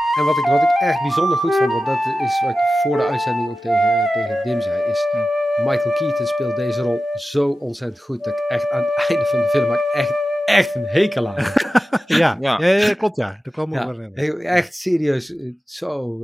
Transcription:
Already playing: A#5
0.13 C6
0.44 F5
0.76 G5
0.95 A#5
1.10 D6
1.46 G4
1.68 A#5
1.84 A5
2.20 G5
2.55 F5
2.91 A4
3.09 A5
3.66 F5
4.05 E5
4.28 C#5
4.46 D5
8.20 D5

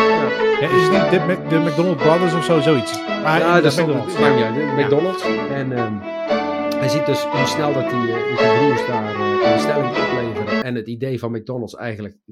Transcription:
Already playing: A1 A3 A4 C#5 E5
0.28 B4
0.41 A4
0.55 G#4
0.67 F#4
0.92 D2 A3 E4 D5 F#5
1.07 D4
1.20 C#4
1.46 D4
1.87 C#4
1.99 E2 A3 F#4 B4 E5
2.53 E4 E5
2.94 F#5
3.07 E2 G#3 E5
3.23 D5
3.35 C#5
3.62 B4
3.76 A4
3.90 G#4
4.15 A1 A3 A4 C#5 E5
4.57 B4
4.70 A4
4.84 G#4
4.97 F#4
5.22 E1 A3 E4 C#5 E5
5.36 D4
5.50 C#4
5.77 F#4
6.03 E4
6.28 F#1 A3 D4 D5 F#5
7.34 G#1 B3 B4 E5
7.62 E4
7.88 F#4
8.14 G#4
8.38 A1 A3 A4 C#5 E5
8.78 B4
8.91 A4
9.04 G#4
9.17 F#4
9.41 D2 A3 E4 D5 F#5
9.56 D4
9.82 F#4
9.94 E2 G#3 E4 B4 E5
10.08 F#4
10.36 G#4
10.48 A1 A3 A4 C#5 E5

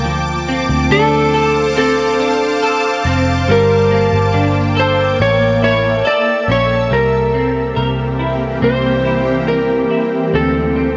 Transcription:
Already playing: A#3 D4 A4 D6
0.04 D2 F3 C5 F5 A5
0.48 C4
0.69 D2
0.90 D2 D4 A4
0.99 A5
1.34 A4
1.77 C4 A4
2.20 D4
2.63 A4
3.05 F1 C4
3.47 G1 G3 A#3 G5
3.51 A#4
3.91 A#3
4.13 G1
4.34 G1 D4
4.77 A4 C5
5.20 A1 A4 C#5 E5 E6
5.62 E4 C#5
6.05 A4 D5
6.48 A#1 C#4 C#5
6.91 C2 E3 G3 A#3 C4 G4 A#4
7.34 C4
7.76 C2 A#4
8.19 E4
8.62 C2 C4 C5
9.05 E4
9.47 C4 A#4
9.90 E4
10.34 D2 D3 F3 A3 C4 F4 A4
10.76 C4

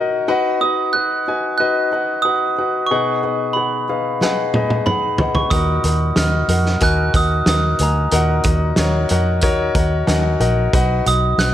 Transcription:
Already playing: D#4 F#4 A#4 C#5 D#5 F#5 G#5
0.28 D#4 F#4 B4 F#5
0.61 D#4 F#4 B4 D#5 D#6
0.93 D#4 F#4 B4 D#5 F#6
1.28 D#4 F#4 B4 G#5
1.58 D#4 F#4 B4 D#5 F#6
1.92 D#4 F#4 B4 F#5
2.22 D#4 F#4 B4 F#5 D#6
2.58 D#4 F#4 B4 F#5
2.87 C#6
2.91 B2 D#4 G#4 B4 F#5
3.23 D#4 G#4 B4 F#5
3.53 D#4 G#4 B4 F#5 B5
3.89 D#4 G#4 B4 F5
4.21 D#4 G#4 B4 F#5, snare
4.54 D#4 G#4 B4 D#5, high tom
4.70 high tom
4.86 D#4 G#4 B4 F#5 B5, mid tom
5.18 D#4 G#4 B4 F#5, floor tom
5.35 C#6, floor tom
5.50 D#2 A#2 D#4 F#4 A#4 F#5 D#6, kick, closed hi-hat
5.84 D#2 D#4 F#4 A#4 F#5, closed hi-hat
6.16 D#2 D#4 F#4 A#4 D#5 F6, snare, closed hi-hat
6.48 F2 D#4 F#4 A#4 F#5, closed hi-hat
6.66 snare
6.80 D#2 D#4 F#4 A#4 G#5 F#6, kick, closed hi-hat
7.14 D#2 D#4 F#4 A#4 F#5 D#6, kick, closed hi-hat
7.46 D#2 D#4 F#4 A#4 F#5 D#6, snare, closed hi-hat
7.79 D2 D#4 F#4 A#4 G#5, closed hi-hat
7.83 A#5
8.11 D#2 A#2 D#4 F#4 A#4 F#5, closed hi-hat
8.43 D#2 D#4 F#4 A#4 D#5, kick, closed hi-hat
8.76 D#2 D#4 F#4 A#4 C#5, snare, closed hi-hat
9.09 F2 D#4 F#4 A#4 F#5, closed hi-hat
9.41 D#2 D#4 F#4 A#4 C#5, kick, closed hi-hat
9.75 D#2 D#4 F#4 A#4 F#5 A#5, kick, closed hi-hat
10.07 D#2 D#4 F#4 A#4 F#5 G#5, snare, closed hi-hat
10.23 F#5
10.40 A#1 D#4 F#4 A#4 D#5 F#5, closed hi-hat
10.73 B1 D#4 F#4 B4 F#5, kick, closed hi-hat
11.06 B1 D#4 F#4 B4 F#5 D#6, closed hi-hat
11.38 B1 D#4 F#4 B4 F#5 F#6, snare, closed hi-hat

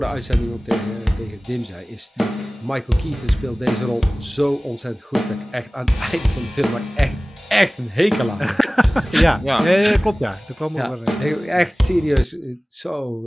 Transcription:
0.33 kick
0.70 snare, open hi-hat
1.07 kick
1.44 open hi-hat
2.18 snare, open hi-hat
2.38 snare
2.92 kick, open hi-hat
3.12 snare
3.29 kick
3.66 snare, open hi-hat
4.03 kick
4.40 open hi-hat
5.14 snare, open hi-hat
5.88 kick, crash
6.08 snare
6.25 kick
6.62 snare, open hi-hat
6.99 kick
7.36 open hi-hat
8.10 snare, open hi-hat
8.84 kick, open hi-hat
9.04 snare
9.21 kick
9.58 snare, open hi-hat
9.95 kick
10.32 open hi-hat
11.06 snare, open hi-hat
11.26 snare
11.80 kick, open hi-hat
12.17 kick

